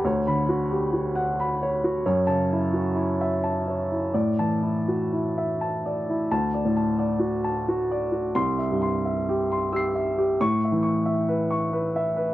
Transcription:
<<
  \new Staff \with { instrumentName = "Upright piano" } { \time 3/4 \key d \major \tempo 4 = 88 \tuplet 3/2 { cis''4 fis'8 g'8 fis'8 fis''8 b''8 cis''8 fis'8 } | \tuplet 3/2 { cis''4 e'8 fis'8 e'8 e''8 a''8 cis''8 e'8 } | \tuplet 3/2 { d''4 e'8 fis'8 e'8 e''8 a''8 d''8 e'8 } | \tuplet 3/2 { r8 d''8 a''8 d''8 fis'8 a''8 fis'8 d''8 fis'8 } |
\tuplet 3/2 { r8 e''8 c'''8 e''8 g'8 c'''8 g'8 e''8 g'8 } | \tuplet 3/2 { r8 e''8 cis'''8 e''8 b'8 cis'''8 b'8 e''8 b'8 } | }
  \new Staff \with { instrumentName = "Upright piano" } { \clef bass \time 3/4 \key d \major \tuplet 3/2 { d,8 <d b''>4 } r2 | \tuplet 3/2 { fis,8 <cis a''>4 } r2 | \tuplet 3/2 { a,8 <e a''>4 } r2 | <d, a''>8 a,4 r4. |
<c, c'''>8 g,4 r8 <e''' c''''>4 | <a, cis'''>8 e4 r4. | }
>>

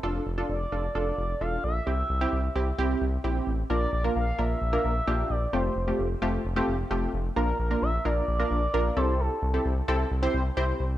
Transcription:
<<
  \new Staff \with { instrumentName = "Analog synth lead" } { \time 4/4 \key f \major \tempo 4 = 131 r4 d''2 f''8 e''8~ | e''2. r4 | d''8 d''8 f''8 e''2 d''8 | c''4 r2. |
bes'8 bes'8 e''8 d''2 c''8 | a'4 r2. | }
  \new Staff \with { instrumentName = "Analog polysynth" } { \time 4/4 \key f \major <d' f' a'>8 r16 <d' f' a'>8 r16 <d' f' a'>16 r16 <d' f' a'>8 r8 <d' f' a'>8 r8 | <c' e' g'>8 r16 <c' e' g'>8 r16 <c' e' g'>16 r16 <c' e' g'>8 r8 <c' e' g'>8 r8 | <bes d' f' bes'>8 r16 <bes d' f' bes'>8 r16 <bes d' f' bes'>8 r16 <bes d' f' bes'>8 r16 <bes d' f' g'>8 r8 | <a c' f' g'>8 r16 <a c' f' g'>8 r16 <a c' f' g'>8 r16 <a c' f' g'>8 r16 <a c' f' g'>8 r8 |
<bes d' f' bes'>8 r16 <bes d' f' bes'>8 r16 <bes d' f' bes'>8 r16 <bes d' f' bes'>8 r16 <bes d' f' bes'>8 <c' e' g' a'>8~ | <c' e' g' a'>8 r16 <c' e' g' a'>8 r16 <c' e' g' a'>8 r16 <c' e' g' c''>8 r16 <c' e' g' c''>8 r8 | }
  \new Staff \with { instrumentName = "Analog synth bass" } { \clef bass \time 4/4 \key f \major f,,8 f,,8 f,,8 f,,8 f,,8 f,,8 e,,8 bes,,8 | c,8 c,8 c,8 c,8 c,8 c,8 bes,,8 a,,8 | bes,,8 bes,,8 bes,,8 bes,,8 bes,,8 bes,,8 bes,,8 bes,,8 | f,,8 f,,8 f,,8 f,,8 f,,8 f,,8 f,,8 f,,8 |
bes,,8 bes,,8 bes,,8 bes,,8 bes,,8 bes,,8 bes,,8 c,8~ | c,8 c,8 c,8 c,8 c,8 c,8 c,8 c,8 | }
>>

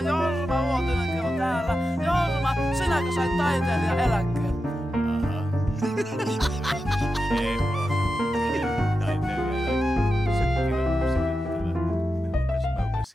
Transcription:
<<
  \new Staff \with { instrumentName = "Flute" } { \time 4/4 \key bes \lydian \tempo 4 = 202 e''8 d''4 e''8 f''8 g''4. | e''8 d''8 e''8 f''4 ees''8 g''4 | aes''4 bes''4 c'''8 bes''4. | aes''4 f''4 r2 |
r1 | r2 r8 f''8 aes''4 | bes''4 c'''4 d'''8 c'''4. | bes''4 ges''4 r8 ees''8 ges''4 |
g''4 aes''4 g''8 f''4. | e''2. r4 | r1 | }
  \new Staff \with { instrumentName = "Grand piano" } { \time 4/4 \key bes \lydian <c c'>8 <f f'>4 <c' c''>4 <f f'>4 <e e'>8 | <c c'>4 <e e'>8 <c' c''>4 <ees ees'>4 <des des'>8 | r8 <des des' des''>4 <f f' aes'>4 <f f' aes'>4 <c c' c''>8 | <c c' c''>8 <ees ees' f'>8 <c c' c''>8 <d d' f'>4 <d d' f'>4 <d d' ees'>8~ |
<d d' ees'>8 <bes, bes bes'>4 <d d' ees'>4 <d d' ees'>4 <a, a a'>8 | <a, a a'>8 <c c' ees'>8 <a, a a'>8 <d d' ges'>4 <d d' ges'>4 <d d' f'>8~ | <d d' f'>8 <bes, bes bes'>4 <d d' f'>4 <d d' f'>4 <bes, bes bes'>8 | <bes, bes bes'>8 <des des' ees'>8 <bes, bes bes'>8 <ees ees' ges'>4 <ees ees' ges'>4 <f f' aes'>8~ |
<f f' aes'>8 <c c' c''>4 <f f' aes'>4 <f f' aes'>4 <c c' c''>8 | <c c' c''>8 <e e' g'>8 <c c' c''>8 <e e' g'>4 <e e' g'>4 <e e' f'>8 | <g a e'>4. ees''8 e''8 f''8 g''8 a''8 | }
  \new Staff \with { instrumentName = "Upright bass" } { \clef bass \time 4/4 \key bes \lydian f,4. c,4. f,4~ | f,4. f,4. bes,,4~ | bes,,4. f,4. f,4~ | f,4. bes,,4. ees,4~ |
ees,4. g,4. a,4~ | a,4. d,4. g,,4~ | g,,4. g,4. ees,4~ | ees,4. aes,,4. des,4~ |
des,4. aes,,4. c,4~ | c,4. e,4. f,4~ | f,4. c,4. a,,4 | }
>>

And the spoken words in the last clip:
Jorma Uotinenkin on täällä. Jorma, sinäkö sait taiteilija eläkkeen? Aha, mm-hmm. joo. Ei huono. Tuli taiteilija eläke. Sykkivä, sytyttävä. Mehukas, maukas